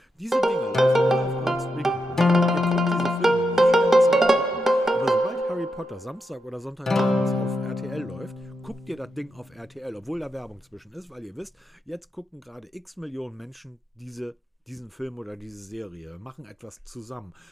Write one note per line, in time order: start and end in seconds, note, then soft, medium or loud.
0.32 0.39 C5 soft
0.43 0.75 A#4 medium
0.74 2.19 C3 soft
0.74 0.94 C5 medium
0.95 1.10 A#4 medium
1.11 1.45 G4 medium
1.47 1.81 F4 medium
1.85 2.18 G4 medium
2.18 4.30 F3 soft
2.18 2.27 F4 medium
2.30 2.34 F4 soft
2.35 2.41 F4 soft
2.42 2.47 F4 soft
2.48 2.55 F4 soft
2.57 2.62 F4 soft
2.63 2.70 F4 soft
2.71 2.77 F4 soft
2.78 2.84 F4 soft
2.87 2.90 F4 soft
2.92 2.98 F4 soft
3.00 3.04 F4 soft
3.05 3.12 F4 medium
3.24 3.57 A#4 medium
3.58 3.73 C5 medium
3.74 3.92 A#4 medium
3.92 4.11 C5 medium
4.13 4.21 C#5 medium
4.22 4.29 F5 medium
4.29 4.65 C#5 medium
4.66 4.85 C5 medium
4.87 5.06 A#4 medium
5.07 5.50 C5 medium
5.50 5.61 B4 medium
5.61 5.91 A#4 medium
6.86 11.69 C3 soft
6.90 11.74 G3 soft
6.96 11.79 C4 soft
6.96 11.79 C5 medium